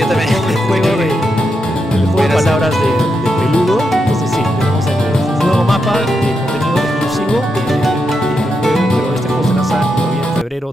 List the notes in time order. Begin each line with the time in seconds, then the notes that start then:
Already playing: E3
0.01 C#4 E4 G#4 C#5 E5 A5, pandeiro
0.14 A2 A4 C#5 E5 A5, pandeiro
0.29 A2 A3 C#4 E4 G#4 C#5 E5 A5, pandeiro
0.43 C#5, pandeiro
0.55 G#4 B4 C#5 E5 A5, pandeiro
0.67 C#4 E4 G#4 C#5 E5 A5, pandeiro
0.83 E3, pandeiro
0.98 C#5 E5 A5, pandeiro
1.09 C#4 E4 G#4 C#5 E5 A5, pandeiro
1.22 A2 A4 C#5 E5 A5, pandeiro
1.37 A3 C#4 E4 G#4 C#5 E5 A5, pandeiro
1.52 pandeiro
1.63 E2 G#4 C#5 E5 A5, pandeiro
1.75 C#4 E4 C#5 E5 A5, pandeiro
1.90 F#2 E3, pandeiro
2.05 C#5 E5 A5, pandeiro
2.17 G#2 C#4 E4 G#4 C#5 E5 A5, pandeiro
2.30 A4 C#5 E5 A5, pandeiro
2.45 A2 G#3 C#4 E4 G#4 C#5 E5 A5, pandeiro
2.59 pandeiro
2.71 G#4 B4 C#5 E5 A5, pandeiro
2.84 G#3 C#4 E4 G#4 C#5 E5 A5, pandeiro
2.99 E3, pandeiro
3.14 C#5 E5 A5, pandeiro
3.25 G#3 C#4 E4 G#4 A4 C#5 E5 A5, pandeiro
3.37 A2 C#5 E5 A5, pandeiro
3.52 A2 G#3 A3 C#4 E4 G#4 C#5 E5 A5, pandeiro
3.67 B4, pandeiro
3.79 G#4 A4 C#5 E5 A5, pandeiro
3.91 A2 G#3 C#4 E4 F#4 C#5 E5 A5, pandeiro
4.06 A2 E3, pandeiro
4.20 C#5 E5 A5, pandeiro
4.32 G#3 C#4 E4 G#4 A4 C#5 E5 A5, pandeiro
4.45 A2 C#5 E5 A5, pandeiro
4.59 G2 F3 A#3 D4 F4 A#4 D5 E5 G5, pandeiro
4.75 pandeiro
4.85 F4 A#4 D5 G5, pandeiro
4.98 F3 A#3 D4 F4 A#4 D5 G5, pandeiro
5.14 D3, pandeiro
5.27 A#4 D5 G5, pandeiro
5.39 F3 A#3 D4 F4 A#4 C5 D5 G5, pandeiro
5.52 A#2 A#4 D5 G5, pandeiro
5.67 C3 E3 A#3 D4 E4 A#4 C5 E5, pandeiro
5.83 D5, pandeiro
5.93 E4 A#4 C5 E5, pandeiro
6.05 C3 E3 A#3 D4 G4 A#4 C5 E5, pandeiro
6.22 G2 C3, pandeiro
6.35 A#4 C5 E5, pandeiro
6.47 E3 A#3 D4 E4 A#4 C5 E5, pandeiro
6.59 C3 A#4 C5 E5, pandeiro
6.74 D3 A3 C#4 D4 F#4 A4 C#5 D5 F#5, pandeiro
6.90 pandeiro
7.00 D4 A4 C#5 F#5, pandeiro
7.13 A3 C#4 D4 F#4 A4 C#5 F#5, pandeiro
7.29 A2, pandeiro
7.42 A4 C#5 F#5, pandeiro
7.54 A3 C#4 D4 F#4 A4 C#5 F#5, pandeiro
7.67 D3 A4 C#5 D5 F#5, pandeiro
7.81 D3 A3 C#4 D4 F#4 A4 C#5 F#5, pandeiro
7.97 pandeiro
8.07 D4 A4 C#5 E5 F#5, pandeiro
8.21 D3 A3 C#4 F#4 A4 C#5 F#5, pandeiro
8.36 A2 D3, pandeiro
8.50 A4 C#5 F#5, pandeiro
8.62 A3 C#4 D4 F#4 A4 C#5 F#5, pandeiro
8.74 F#3 A4 B4 C#5 F#5, pandeiro
8.90 B2 A3 D4 F#4 A4 B4 D5, pandeiro
9.04 pandeiro
9.15 D4 A4 B4 D5, pandeiro
9.28 A3 D4 F#4 A4 B4 D5, pandeiro
9.44 F#2 F#3, pandeiro
9.57 A4 B4 D5, pandeiro
9.69 A3 D4 F#4 G#4 A4 B4 D5, pandeiro
9.81 B2 A4 B4 D5, pandeiro
9.96 E3 B3 D4 E4 G#4 B4 D5, pandeiro
10.11 pandeiro
10.23 E4 G#4 B4 D5, pandeiro
10.35 E3 B3 D4 G#4 B4 D5, pandeiro